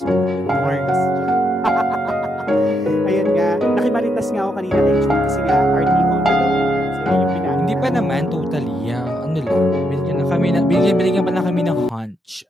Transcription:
<<
  \new Staff \with { instrumentName = "Felt piano" } { \time 6/8 \key fis \major \tempo 4. = 50 << { cis''8 eis''8 fis''8 fis''8 eis''8 dis''8 | cis''8 b'8 cis''8 dis''4 r8 | cis''8 eis''8 fis''8 fis''8 eis''4 | fis''2~ fis''8 dis''8 |
\key fis \minor cis''4. d''4. | } \\ { <fis' ais'>4. r4. | ais'4. <ais' b'>4. | <dis' gis'>4. r8 gis'4 | <ais' cis''>2~ <ais' cis''>8 r8 |
<fis' a'>4. <fis' a'>4. | } >> }
  \new Staff \with { instrumentName = "Felt piano" } { \clef bass \time 6/8 \key fis \major fis,8 cis8 fis8 ais4. | gis,8 dis8 gis8 b4. | cis,8 gis,8 cis8 eis4. | fis,8 cis8 eis8 ais4. |
\key fis \minor fis,16 cis16 fis16 cis16 a16 cis'16 b,16 fis16 d'16 fis16 d'16 b,16 | }
>>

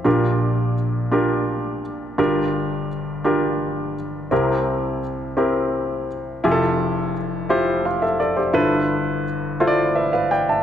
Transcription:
<<
  \new Staff \with { instrumentName = "Grand piano" } { \time 6/8 \key f \major \tempo 4. = 57 << { r2. | r2. | r2. | r2 <c'' f''>16 <a' e''>16 <a' d''>16 <g' c''>16~ |
<g' c''>16 r4. r16 <b' e''>16 <b' f''>16 <d'' g''>16 <e'' a''>16 | } \\ { <d' f' g' bes'>4 r8 <d' f' g' bes'>4 r8 | <d' f' g' bes'>4 r8 <d' f' g' bes'>4 r8 | <c' e' g' bes'>4 r8 <c' e' g' bes'>4 r8 | <e' f' g' aes' a'>4 r8 <e' f' g' c''>4 r8 |
<e' f' a' b'>4 r8 <e' f' a' c'' d''>4 r8 | } >> }
  \new Staff \with { instrumentName = "Grand piano" } { \clef bass \time 6/8 \key f \major <bes,, bes,>2. | <g,, g,>2. | <c, c>2. | <f,, f,>2. |
<g,, g,>2. | }
>>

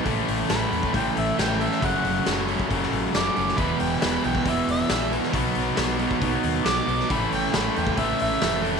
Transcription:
<<
  \new Staff \with { instrumentName = "Harmonica" } { \time 4/4 \key a \lydian \tempo 4 = 136 r4 b''4 g''8 e''8 g''8 e''8 | fis''4 r2 d'''4 | b''8 g''8 b''8 g''8 e''8 e''4 r8 | r2. d'''4 |
b''8 g''8 b''8 g''8 e''8 e''4 r8 | }
  \new Staff \with { instrumentName = "Overdriven electric guitar" } { \time 4/4 \key a \lydian <a, e a cis' a'>4 <a, e a cis' a'>8 <a cis' a'>4. <e a cis' a'>8 <a cis' a'>8 | <fis, cis fis a cis' a'>4 <fis, cis fis a cis' a'>8 <fis a cis' a'>4. <fis a cis' a'>8 <fis a cis' a'>8 | <e, b, e b e' gis'>4 <e, b, e b e' gis'>8 <e b e' gis'>4. <e b e' gis'>8 <e b e' gis'>8 | <b, fis b dis' fis'>4 <b, fis b dis' fis'>8 <b dis' fis'>4. <fis b dis' fis'>8 <b dis' fis'>8 |
<a, e a cis' a'>4 <a, e a cis' a'>8 <a cis' a'>4. <e a cis' a'>8 <a cis' a'>8 | }
  \new Staff \with { instrumentName = "Distorted electric guitar" } { \clef bass \time 4/4 \key a \lydian <a, e a>2 <a, e a>2 | <fis, cis fis>2 <fis, cis fis>2 | <e, b, e>2 <e, b, e>2 | <b, fis b>2 <b, fis b>2 |
<a, e a>2 <a, e a>2 | }
  \new Staff \with { instrumentName = "Fingered electric bass" } { \clef bass \time 4/4 \key a \lydian a,,8 a,,8 a,,8 e,8 a,,8 a,,8 a,,4 | fis,,8 fis,,8 fis,,4 fis,,8 a,,8 fis,,8 fis,,8 | e,,8 e,,8 e,,8 b,,8 e,,8 e,,8 ais,,4 | b,,8 b,,8 b,,4 b,,8 dis,8 b,,8 b,,8 |
a,,8 a,,8 a,,8 e,8 a,,8 a,,8 f,,4 | }
  \new DrumStaff \with { instrumentName = "Drums" } \drummode { \time 4/4 <hho bd>8 hho8 <hho sn>8 hho16 bd16 <hho bd>8 hho8 <hho sn>8 hho16 sn16 | <hho bd>8 hho8 <hho sn>8 hho16 bd16 <hho bd>16 sn16 hho8 <hho sn>8 hho16 sn16 | <hho bd>8 hho8 <hho sn>8 hho16 bd16 <hho bd>8 hho8 <hho sn>8 hho16 sn16 | <hho bd>8 hho8 <hho sn>8 hho16 bd16 <hho bd>8 hho8 <hho sn>8 hho16 sn16 |
<hho bd>8 hho8 <hho sn>8 hho16 bd16 <hho bd>8 hho8 <hho sn>8 hho8 | }
>>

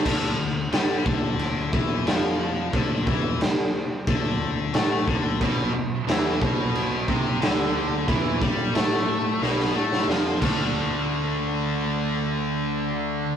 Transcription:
<<
  \new Staff \with { instrumentName = "Distorted electric guitar" } { \clef bass \time 4/4 \key d \dorian \tempo 4 = 90 r1 | r1 | b,8 b,8 e8 b,4 c8 d4 | e8 g8 a4 b,8 a8 f8 <d a d'>8~ |
<d a d'>1 | }
  \new Staff \with { instrumentName = "Distorted electric guitar" } { \clef bass \time 4/4 \key d \dorian d8 d8 g8 d4 e8 f4 | d8 e8 r4 d4 a8 d8 | b,8 b,8 e8 b,4 c8 d4 | e8 g8 a4 b,8 a8 f8 <d a d'>8~ |
<d a d'>1 | }
  \new Staff \with { instrumentName = "Picked electric bass" } { \clef bass \time 4/4 \key d \dorian d,8 d,8 g,8 d,4 e,8 f,4 | d,8 e,8 r4 d,4 a,8 d,8 | b,,8 b,,8 e,8 b,,4 c,8 d,4 | e,8 g,8 a,4 b,,8 a,8 f,8 d,8~ |
d,1 | }
  \new DrumStaff \with { instrumentName = "Drums" } \drummode { \time 4/4 <cymc bd>4 <cymc sn>8 bd8 cymc8 bd8 <cymc sn>4 | <cymc bd>8 bd8 <cymc sn>4 <cymc bd>4 <cymc sn>8 bd8 | <cymc bd>4 <cymc sn>8 bd8 cymc8 bd8 <cymc sn>4 | <cymc bd>8 bd8 <cymc sn>4 sn16 sn8 sn16 sn8 <cymc bd>8 |
r4 r4 r4 r4 | }
>>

